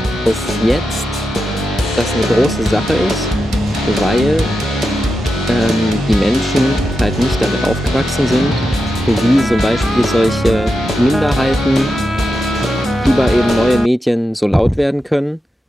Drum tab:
CC |----------------|x---------------|----------------|----------------|
RD |----------------|--x-x-x-x-x-x-x-|x-x-x-x-x-x-x-x-|x-x-x-x-x-x-x-x-|
HH |x-x-x-x-x-x-x-x-|----------------|----------------|----------------|
SD |----o-------o---|----o-------oo--|-o--o-------oo--|---oo-------o---|
T1 |----------------|----------------|----------------|----------------|
T2 |----------------|----------------|----------------|----------------|
FT |----------------|----------------|----------------|----------------|
BD |o-----o---------|o-------o-----o-|o-------o-----o-|o-------o-----o-|

CC |----------------|----------------|----------------|----------------|
RD |x-x-x-x-x-x-----|----------------|----------------|----------------|
HH |----------------|x-x-x-x-x-x-x-x-|x-x-x-x-x-x-x-x-|x-x-x-x-x-x-x-x-|
SD |-o--o-------o---|-o-oo-------o---|----o-------o---|-o-oo-------o---|
T1 |-------------o--|----------------|----------------|----------------|
T2 |--------------o-|----------------|----------------|----------------|
FT |---------------o|----------------|----------------|----------------|
BD |o--o----o-------|o-------o-o-----|o-o-----o-o-----|o-------o-o-----|